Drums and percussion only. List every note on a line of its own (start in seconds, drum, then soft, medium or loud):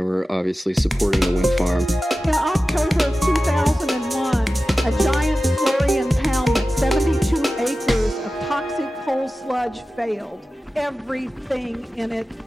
0.77 kick loud
0.77 closed hi-hat medium
0.77 shaker medium
0.91 finger snap medium
0.91 closed hi-hat medium
0.91 shaker soft
1.00 open hi-hat loud
1.00 shaker loud
1.13 finger snap medium
1.13 kick loud
1.13 snare medium
1.13 shaker soft
1.22 snare loud
1.22 closed hi-hat medium
1.22 shaker soft
1.36 shaker soft
1.44 open hi-hat medium
1.44 shaker medium
1.58 finger snap medium
1.58 closed hi-hat soft
1.58 shaker soft
1.66 closed hi-hat medium
1.66 shaker soft
1.80 shaker soft
1.89 open hi-hat loud
1.89 shaker medium
2.02 closed hi-hat medium
2.02 shaker soft
2.11 snare loud
2.11 closed hi-hat medium
2.11 shaker soft
2.24 kick loud
2.24 shaker soft
2.33 open hi-hat loud
2.33 shaker loud
2.47 shaker soft
2.55 kick loud
2.55 closed hi-hat medium
2.55 shaker medium
2.68 finger snap medium
2.68 closed hi-hat medium
2.68 shaker soft
2.77 open hi-hat loud
2.77 shaker loud
2.91 finger snap medium
2.91 kick loud
2.91 shaker soft
3.00 snare loud
3.00 closed hi-hat medium
3.00 shaker medium
3.13 shaker soft
3.22 open hi-hat loud
3.22 shaker loud
3.36 finger snap medium
3.36 closed hi-hat soft
3.36 shaker soft
3.44 closed hi-hat medium
3.44 shaker soft
3.57 shaker soft
3.66 kick loud
3.66 open hi-hat loud
3.66 shaker medium
3.80 closed hi-hat medium
3.80 shaker soft
3.89 snare loud
3.89 closed hi-hat medium
3.89 shaker medium
4.02 shaker soft
4.11 open hi-hat loud
4.11 shaker loud
4.24 shaker soft
4.33 kick loud
4.33 closed hi-hat medium
4.33 shaker medium
4.46 finger snap medium
4.46 closed hi-hat medium
4.46 shaker soft
4.55 open hi-hat loud
4.55 shaker loud
4.69 finger snap medium
4.69 kick loud
4.69 snare medium
4.69 shaker soft
4.77 snare loud
4.77 closed hi-hat medium
4.77 shaker medium
4.91 shaker soft
5.00 open hi-hat medium
5.00 shaker loud
5.13 finger snap medium
5.13 closed hi-hat soft
5.13 shaker soft
5.22 closed hi-hat medium
5.22 shaker medium
5.36 shaker soft
5.44 open hi-hat loud
5.44 shaker loud
5.58 closed hi-hat medium
5.58 shaker soft
5.66 snare loud
5.66 closed hi-hat medium
5.66 shaker medium
5.80 kick loud
5.80 shaker soft
5.89 open hi-hat medium
5.89 shaker loud
6.02 shaker soft
6.11 kick loud
6.11 closed hi-hat medium
6.11 shaker medium
6.25 finger snap medium
6.25 closed hi-hat medium
6.25 shaker soft
6.33 open hi-hat loud
6.33 shaker loud
6.46 finger snap medium
6.46 kick loud
6.46 shaker soft
6.55 snare loud
6.55 closed hi-hat medium
6.55 shaker medium
6.69 shaker soft
6.77 open hi-hat medium
6.77 shaker loud
6.91 finger snap medium
6.91 snare medium
6.91 closed hi-hat soft
6.91 shaker soft
7.00 closed hi-hat medium
7.00 shaker medium
7.13 shaker soft
7.22 kick loud
7.22 open hi-hat loud
7.22 shaker medium
7.36 closed hi-hat medium
7.36 shaker soft
7.44 snare loud
7.44 closed hi-hat medium
7.44 shaker medium
7.57 shaker soft
7.67 open hi-hat medium
7.67 shaker loud
7.80 closed hi-hat soft
7.80 shaker soft
7.88 snare loud
7.88 crash medium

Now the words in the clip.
were obviously supporting the wind farm. In October of 2001, a giant slurry impoundment, 72 acres of toxic coal sludge failed. Everything in it